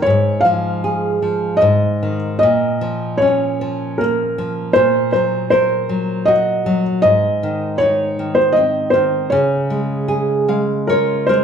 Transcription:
0.02 C#5
0.06 G#2
0.41 F5
0.45 F3
0.84 G#4
1.22 F3
1.57 D#5
1.62 G#2
2.03 D#3
2.39 D#5
2.43 A#2
2.81 F3
3.18 C#5
3.22 C#4
3.61 F3
3.98 A#3 A#4
4.38 F3
4.73 A#2 C5
5.12 F#3 C5
5.50 A#4 C5
5.89 F#3
6.25 F#4 D#5
6.66 F#3
7.02 G#2 D#5
7.43 D#3
7.78 D#4 C#5
8.19 D#3
8.35 C5
8.52 D#5
8.57 C4
8.90 D#3 C5
9.30 C#3 C#5
9.70 G#3
10.08 G#4
10.48 G#3 F5
10.87 F4 A#4 C#5
11.27 G#3 A#4 C5

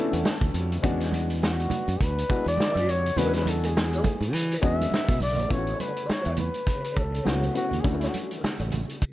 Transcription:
Already playing: A3 B3 C#4 D4 E4 A4 E5
0.13 E2 F#5, closed hi-hat
0.24 A5, snare, high conga
0.41 D2, kick, closed hi-hat, high conga
0.54 F2, closed hi-hat, muted conga
0.72 closed hi-hat
0.82 E2 G#3 B3 C#4 D4 F#4, kick, closed hi-hat, low conga
1.00 snare, closed hi-hat
1.12 closed hi-hat, high conga
1.30 closed hi-hat
1.42 F#4, snare, muted conga
1.60 closed hi-hat
1.70 muted fingered electric bass stroke, closed hi-hat, high conga, low conga
1.88 F#2, closed hi-hat
2.00 D2 B4, kick, closed hi-hat
2.18 closed hi-hat
2.29 G#3 B3 D4 E4 F#4, kick, closed hi-hat
2.46 E2 D5, closed hi-hat
2.57 snare, high conga
2.75 F#2, closed hi-hat, high conga
2.88 F2 C#5, closed hi-hat
3.06 closed hi-hat
3.16 E2 G#3 B3 C#4 D4 F#4 B4, closed hi-hat, muted conga, low conga
3.33 B4, snare, closed hi-hat
3.46 A4, closed hi-hat, muted conga, high conga
3.63 G#4, closed hi-hat
3.77 snare
3.93 closed hi-hat
4.04 muted fingered electric bass stroke, kick, closed hi-hat, muted conga, high conga, low conga
4.21 G#2, closed hi-hat
4.33 E3, closed hi-hat, muted conga
4.52 closed hi-hat
4.61 E2 G#3 B3 C#4 D4 F#4 E5, kick, closed hi-hat, muted conga
4.81 closed hi-hat, high conga
4.91 snare, high conga
5.08 B2, kick, closed hi-hat, high conga
5.20 B1 D5, open hi-hat
5.37 A#1, closed hi-hat, low conga
5.49 A1 A3 B3 C#4 E4 F4 C#5, kick, closed hi-hat, muted conga, low conga
5.57 F#4
5.67 closed hi-hat
5.80 B4, closed hi-hat, high conga
5.96 closed hi-hat
6.09 C#5, muted fingered electric bass stroke, snare, muted conga
6.25 E2, closed hi-hat
6.37 B4, closed hi-hat, high conga, low conga
6.54 closed hi-hat
6.67 kick, closed hi-hat, muted conga
6.84 closed hi-hat
6.96 C#2 A4, kick, closed hi-hat, muted conga
7.14 closed hi-hat
7.24 C#2 A3 B3 C#4 E4 F#4, snare, high conga
7.43 closed hi-hat, high conga
7.54 A3 B3 C#4 E4 F#4, closed hi-hat, muted conga
7.71 D#2, closed hi-hat, low conga
7.80 A3 C#4 D4 G#4, closed hi-hat
7.84 D2 E4 F#4, kick, low conga
7.89 F#4
8.00 E4, snare, closed hi-hat
8.09 F#4
8.14 closed hi-hat, high conga
8.31 closed hi-hat
8.43 muted fingered electric bass stroke, snare, muted conga
8.60 A1, closed hi-hat
8.71 closed hi-hat, high conga, low conga
8.89 closed hi-hat
9.02 kick, closed hi-hat

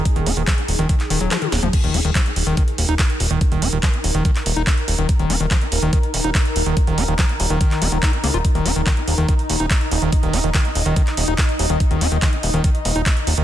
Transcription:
Already playing: D#4 G#4
0.05 kick, closed hi-hat
0.16 D#1 D#3, closed hi-hat
0.26 D#1 D#4, open hi-hat
0.37 D#1 D#3, closed hi-hat
0.47 F3, kick, clap, closed hi-hat
0.58 closed hi-hat
0.68 D#1, open hi-hat
0.79 D#1 D#3, closed hi-hat
0.89 kick, closed hi-hat
1.00 clap, closed hi-hat
1.10 D#1 D#3, open hi-hat
1.21 D#1 F#3, closed hi-hat
1.31 F3, clap, closed hi-hat, high tom
1.42 D#3, closed hi-hat, high tom
1.52 D#1, snare, open hi-hat
1.63 D#1 F3, closed hi-hat, mid tom
1.73 D#4 A#4, kick, closed hi-hat, crash
1.84 D#1 D#3, closed hi-hat
1.94 D#1 D#4, open hi-hat
2.05 D#1 D#3, closed hi-hat
2.15 F3, kick, clap, closed hi-hat
2.26 closed hi-hat
2.36 D#1, open hi-hat
2.47 D#1 D#3, closed hi-hat
2.57 D#3, kick, closed hi-hat
2.68 closed hi-hat
2.78 D#1, open hi-hat
2.89 D#1 D#4, closed hi-hat
2.99 kick, clap, closed hi-hat
3.10 closed hi-hat
3.20 D#1, open hi-hat
3.31 D#1 D#3, closed hi-hat
3.41 kick, closed hi-hat
3.52 D#1 D#3, closed hi-hat
3.62 D#1 D#4, open hi-hat
3.73 D#1 D#3, closed hi-hat
3.83 F3, kick, clap, closed hi-hat
3.94 closed hi-hat
4.04 D#1, open hi-hat
4.15 D#1 D#3, closed hi-hat
4.25 kick, closed hi-hat
4.36 clap, closed hi-hat
4.46 D#1, open hi-hat
4.57 D#1 D#4, closed hi-hat
4.67 kick, clap, closed hi-hat
4.77 closed hi-hat
4.88 D#1, open hi-hat
4.98 D#1 D#3, closed hi-hat
5.09 kick, closed hi-hat
5.19 D#1 D#3, closed hi-hat
5.30 D#1 D#4, open hi-hat
5.40 D#1 D#3, closed hi-hat
5.51 F3, kick, clap, closed hi-hat
5.61 closed hi-hat
5.72 D#1, open hi-hat
5.82 D#1 D#3, closed hi-hat
5.93 D#3, kick, closed hi-hat
6.03 closed hi-hat
6.14 D#1, open hi-hat
6.24 D#1 D#4
6.35 kick, clap, closed hi-hat
6.45 closed hi-hat
6.56 D#1, open hi-hat
6.66 D#1 D#3, closed hi-hat
6.77 kick, closed hi-hat
6.87 D#1 D#3, closed hi-hat
6.98 D#1 D#4, open hi-hat
7.08 D#1 D#3, closed hi-hat
7.19 F3, kick, clap, closed hi-hat
7.29 closed hi-hat
7.40 D#1, open hi-hat
7.50 D#1 D#3, closed hi-hat
7.61 kick, closed hi-hat
7.71 clap, closed hi-hat
7.82 D#1 D#4, open hi-hat
7.92 D#1 D#3, closed hi-hat
8.03 D#4, kick, clap, closed hi-hat
8.13 closed hi-hat
8.24 C#2 A#3, open hi-hat
8.34 D#1 F4, closed hi-hat
8.45 D#5, kick, closed hi-hat
8.55 D#1 D#3, closed hi-hat
8.66 D#1 D#4, open hi-hat
8.76 D#1 D#3, closed hi-hat
8.87 D#3, kick, clap, closed hi-hat
8.97 closed hi-hat
9.08 D#1, open hi-hat
9.18 D#1 D#3, closed hi-hat
9.29 kick, closed hi-hat
9.39 closed hi-hat
9.50 D#1, open hi-hat
9.60 D#1 D#4, closed hi-hat
9.70 kick, clap, closed hi-hat
9.81 closed hi-hat
9.91 D#1, open hi-hat
10.02 D#1 D#3, closed hi-hat
10.12 kick, closed hi-hat
10.23 D#1 D#3, closed hi-hat
10.33 D#1 D#4, open hi-hat
10.44 D#1 D#3, closed hi-hat
10.54 D#3, kick, clap, closed hi-hat
10.65 closed hi-hat
10.75 D#1, open hi-hat
10.86 D#1 D#3, closed hi-hat
10.96 kick, closed hi-hat
11.07 clap, closed hi-hat
11.17 D#1, open hi-hat
11.28 D#1 D#4, closed hi-hat
11.38 kick, clap, closed hi-hat
11.49 closed hi-hat
11.59 D#1, open hi-hat
11.70 D#1 D#3, closed hi-hat
11.80 kick, closed hi-hat
11.91 D#1 D#3, closed hi-hat
12.01 D#1 D#4, open hi-hat
12.12 D#1 D#3, closed hi-hat
12.22 D#3, kick, clap, closed hi-hat
12.33 closed hi-hat
12.43 D#1, open hi-hat
12.54 D#1 D#3, closed hi-hat
12.64 kick, closed hi-hat
12.75 closed hi-hat
12.85 D#1, open hi-hat
12.96 D#1 D#4, closed hi-hat
13.06 kick, clap, closed hi-hat
13.17 closed hi-hat
13.27 D#1, open hi-hat
13.38 D#1 D#3, closed hi-hat

